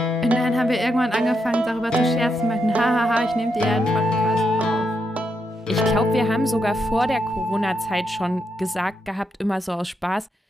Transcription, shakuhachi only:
0.00 0.79 E5 medium
0.77 1.16 F5 medium
1.18 1.72 E5 medium
1.87 1.97 F5 soft
1.96 2.35 E5 medium
2.38 3.68 F5 medium
3.67 5.21 A5 medium
5.79 5.93 G#5 medium
5.93 8.80 A5 medium

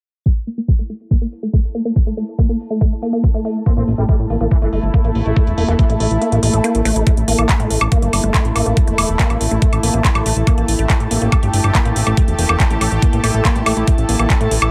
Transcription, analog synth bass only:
3.77 3.84 A1 medium
3.88 3.94 A1 loud
3.98 4.05 A1 medium
4.19 4.26 A2 medium
4.30 4.37 A1 loud
4.41 4.47 A1 medium
4.62 4.69 G1 medium
4.73 4.79 G1 loud
4.83 4.90 G1 loud
5.05 5.11 A1 medium
5.15 5.22 A1 loud
5.26 5.33 A1 medium
5.47 5.54 E1 medium
5.58 5.64 E1 loud
5.68 5.75 E1 medium
5.90 5.96 A1 medium
6.00 6.07 A1 loud
6.11 6.18 A1 medium
6.32 6.39 A1 medium
6.43 6.50 A1 loud
6.53 6.60 A1 medium
6.75 6.81 A1 medium
6.85 6.92 A1 loud
6.96 7.03 A1 medium
7.17 7.24 A1 medium
7.28 7.35 A1 loud
7.39 7.45 A1 medium
7.60 7.67 A2 medium
7.70 7.77 A1 loud
7.81 7.88 A1 medium
8.02 8.09 G1 medium
8.13 8.20 G1 loud
8.24 8.30 G1 medium
8.45 8.52 A1 medium
8.56 8.62 A1 loud
8.66 8.73 A1 medium
8.88 8.94 E1 medium
8.98 9.05 E1 loud
9.09 9.16 E1 loud
9.30 9.37 A1 medium
9.41 9.47 A1 loud
9.51 9.58 A1 medium
9.73 9.79 A1 medium
9.83 9.90 A1 loud
9.94 10.01 A1 loud
10.15 10.22 A1 medium
10.26 10.33 A1 loud
10.36 10.43 A1 medium
10.58 10.64 A1 medium
10.68 10.75 A1 loud
10.79 10.86 A1 medium
11.00 11.07 A2 medium
11.11 11.18 A1 loud
11.22 11.28 A1 medium
11.43 11.50 G1 medium
11.53 11.60 G1 loud
11.64 11.71 G1 medium
11.85 11.92 A1 medium
11.96 12.03 A1 loud
12.07 12.13 A1 medium
12.28 12.35 E1 medium
12.39 12.45 E1 loud
12.49 12.56 E1 medium
12.70 12.77 A1 medium
12.81 12.88 A1 loud
12.92 12.99 A1 medium
13.13 13.20 A1 medium
13.24 13.30 A1 loud
13.34 13.41 A1 medium
13.56 13.62 A1 medium
13.66 13.73 A1 loud
13.77 13.84 A1 medium
13.98 14.05 A1 medium
14.09 14.16 A1 loud
14.19 14.26 A1 medium
14.41 14.47 A2 medium
14.51 14.58 A1 loud
14.62 14.69 A1 medium

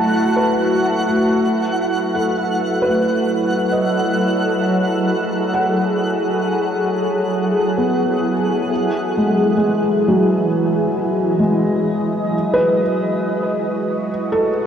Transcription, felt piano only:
0.00 2.27 F#3 soft
0.00 1.09 A3 medium
0.00 0.13 F#5 medium
0.00 2.66 A5 medium
0.36 2.33 B4 medium
1.09 2.86 A3 soft
2.15 3.01 A4 medium
2.82 5.57 B4 medium
2.87 5.62 A3 soft
3.72 5.72 D#5 medium
5.54 8.33 F#5 medium
7.77 9.34 B3 medium
9.17 9.55 G#3 soft
9.57 11.38 G#3 soft
10.08 12.81 F#3 medium
11.39 14.10 G#3 medium
12.54 14.50 B4 medium
14.32 14.66 A4 medium

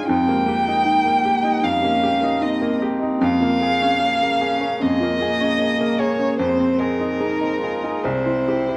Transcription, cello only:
0.07 0.47 C4 medium
0.46 1.66 A#3 medium
1.64 2.43 C#4 medium
2.42 4.01 C4 medium
4.02 4.43 A#3 medium
4.41 4.82 C#4 medium
4.80 5.21 C4 medium
5.20 6.41 A#3 medium
6.40 7.22 C4 medium
7.20 7.61 D#4 medium
7.62 8.06 F4 medium
8.04 8.76 E4 medium

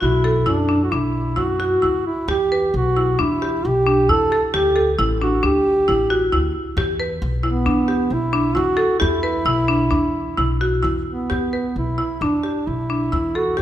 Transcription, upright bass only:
0.02 0.42 B1 medium
0.46 0.87 F#2 medium
0.93 1.33 B1 medium
1.37 1.78 F#2 medium
1.83 2.04 D2 medium
2.28 2.69 E2 medium
2.74 3.15 B1 medium
3.20 3.60 E2 medium
3.65 4.05 B1 medium
4.09 4.29 E2 medium
4.54 4.94 D2 medium
4.99 5.39 A1 loud
5.44 5.83 D2 medium
5.89 6.28 A1 medium
6.33 6.52 D2 medium
6.77 7.17 E2 loud
7.22 7.62 B1 loud
7.66 8.06 E2 medium
8.10 8.51 B1 medium
8.57 8.77 E2 medium
9.01 9.42 E2 medium
9.45 9.87 B1 medium
9.92 10.33 E2 medium
10.38 10.79 B1 medium
10.84 11.05 E2 medium
11.31 11.51 E2 medium
11.76 11.96 B1 medium
12.21 12.42 E2 medium
12.67 13.08 B1 medium
13.13 13.53 E2 medium
13.58 13.62 E2 medium

